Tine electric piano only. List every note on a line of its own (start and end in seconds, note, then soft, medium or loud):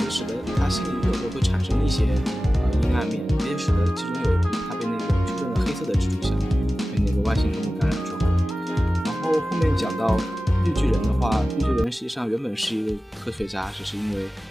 0.00 0.53 F3 medium
0.00 0.54 C4 medium
0.00 0.54 D#4 medium
0.00 0.55 G#4 medium
0.56 1.67 F#3 medium
0.56 1.68 C#4 medium
0.56 1.68 F4 medium
0.56 1.68 A#4 medium
1.69 2.80 F#3 medium
1.69 2.81 C4 medium
1.69 2.26 D#4 medium
1.69 2.26 G#4 medium
2.27 2.44 C5 medium
2.27 2.44 G#5 medium
2.45 2.55 A#4 medium
2.45 2.54 F#5 medium
2.55 2.72 F#4 medium
2.55 2.72 D#5 medium
2.73 2.82 D#4 medium
2.73 3.00 C5 medium
2.83 3.68 F#3 medium
2.83 3.68 C#4 medium
2.83 3.67 D#4 medium
2.83 3.68 A#4 medium
3.67 5.06 F3 medium
3.67 5.07 C4 medium
3.67 5.07 D#4 medium
3.67 5.07 G#4 medium
5.09 6.20 F#3 medium
5.09 6.20 C#4 medium
5.09 6.21 F4 medium
5.09 6.21 A#4 medium
6.22 7.33 F#3 medium
6.22 7.34 C4 medium
6.22 7.34 D#4 medium
6.22 7.35 G#4 medium
7.36 8.21 F#3 medium
7.36 8.21 C#4 medium
7.36 8.21 D#4 medium
7.36 8.22 A#4 medium
8.20 9.59 F3 medium
8.20 9.59 C4 medium
8.20 9.60 D#4 medium
8.20 9.60 G#4 medium
9.62 10.73 F#3 medium
9.62 10.73 C#4 medium
9.62 10.74 F4 medium
9.62 9.71 A4 medium
9.71 10.77 A#4 medium
10.76 11.32 F#3 medium
10.76 11.32 C4 medium
10.76 11.32 D#4 medium
10.76 11.33 G#4 medium
11.32 11.84 F3 medium
11.32 11.84 C#4 medium
11.32 11.84 D#4 medium
11.32 11.84 A#4 medium